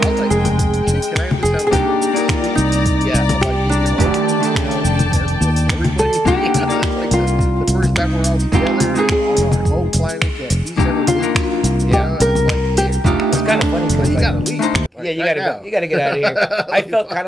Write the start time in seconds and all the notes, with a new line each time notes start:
Already playing: G#3 C4 D#4 G#4 A#4 G5
0.02 finger snap, kick, open hi-hat, shaker
0.17 open hi-hat
0.30 F1 G#4, shaker
0.45 open hi-hat, low conga, shaker
0.59 kick, open hi-hat, shaker
0.74 open hi-hat
0.87 F1, shaker
1.02 open hi-hat, shaker
1.15 finger snap, kick, open hi-hat, shaker
1.31 low conga
1.43 F1 G#4, shaker
1.59 open hi-hat, shaker
1.67 G#4
1.71 C2 A#3 D4 D#4 G4 D5 A#5, kick, open hi-hat, shaker
2.02 shaker
2.13 A#3 D#4 D5, open hi-hat, shaker
2.18 A#4
2.28 F4, finger snap, kick, open hi-hat, shaker
2.44 open hi-hat
2.55 C2 D#4, shaker
2.72 open hi-hat, shaker
2.85 kick, open hi-hat, shaker
3.01 open hi-hat
3.14 C2, shaker
3.29 open hi-hat, low conga, shaker
3.41 G4, finger snap, kick, open hi-hat, shaker
3.69 D4, shaker
3.86 open hi-hat, shaker
3.98 F1 D#3 A3 D4 G4 G5 A5, kick, open hi-hat, shaker
4.14 finger snap, open hi-hat
4.29 shaker
4.40 D#3 A3 D4, open hi-hat, shaker
4.45 A4
4.55 finger snap, kick, open hi-hat, shaker
4.71 open hi-hat
4.84 F1, shaker
4.99 open hi-hat, low conga, shaker
5.12 kick, open hi-hat, shaker
5.28 open hi-hat
5.41 D#2, shaker
5.56 open hi-hat, shaker
5.69 finger snap, kick, open hi-hat, shaker
5.84 open hi-hat, low conga
5.98 C2 A4, shaker
6.13 open hi-hat, shaker
6.25 C2 A#3 D4 D#4 G4, kick, shaker
6.54 open hi-hat, low conga, shaker
6.68 A#3 D#4 D5, shaker
6.72 A#4
6.82 finger snap, kick, shaker
7.11 C2 F4, open hi-hat, shaker
7.27 shaker
7.39 kick, shaker
7.67 C2, open hi-hat, shaker
7.83 low conga, shaker
7.96 D#4, finger snap, kick, shaker
8.24 open hi-hat, shaker
8.40 shaker
8.52 F1 G#3 C4 D#4 F4 G4, kick, shaker
8.67 finger snap
8.80 open hi-hat, low conga, shaker
8.94 G#3 C4 D#4, shaker
8.98 G#4
9.09 G#4, finger snap, kick, shaker
9.37 F1, open hi-hat, shaker
9.52 low conga, shaker
9.65 kick, shaker
9.93 F1, open hi-hat, shaker
10.09 shaker
10.22 finger snap, kick, shaker
10.50 F1, open hi-hat, shaker
10.67 shaker
10.77 C2 A#3 D4 D#4 G4, kick, shaker
11.07 F4, open hi-hat, low conga, shaker
11.19 A#3 D4 D#4
11.23 A#4, shaker
11.35 finger snap, kick, shaker
11.63 C2, open hi-hat, shaker
11.80 shaker
11.91 G4, kick, shaker
12.20 C2 A#4, open hi-hat, shaker
12.35 low conga, shaker
12.48 finger snap, kick, shaker
12.77 G4, open hi-hat, shaker
12.92 shaker
13.04 F1 A3 D4 D#4 F4 G4, kick, shaker
13.20 finger snap
13.33 D#4, open hi-hat, low conga, shaker
13.46 D#3 A3 D4, shaker
13.50 A4
13.61 D4, finger snap, kick, shaker
13.89 F1, open hi-hat, shaker
14.04 low conga, shaker
14.18 kick, shaker
14.46 open hi-hat, shaker
14.59 A3 D4 D#4, shaker
14.63 C5
14.74 D#2, finger snap, kick, shaker